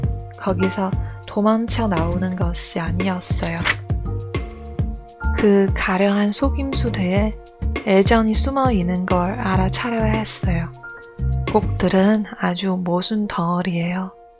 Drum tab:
SH |xxxxxxxxxxxxxxxx|xxxxxxxxxxxxxxxx|xxxxxxxxxxxxxxxx|xxxxxxxxxxxxxxxx|
SD |----o--------o--|----o--------o--|----o--------o--|----o--------o--|
BD |o-----o---------|o-----o---o--o--|o-----o---------|o-----o---o--o--|

SH |xxxxxxxxxxxxxxxx|
SD |----o--------o--|
BD |o-----o---------|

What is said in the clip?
거기서 도망쳐 나오는 것이 아니었어요. 그 가령한 속임수 뒤에 애정이 숨어 있는 걸 알아차려야 했어요. 곡들은 아주 모순 덩어리예요.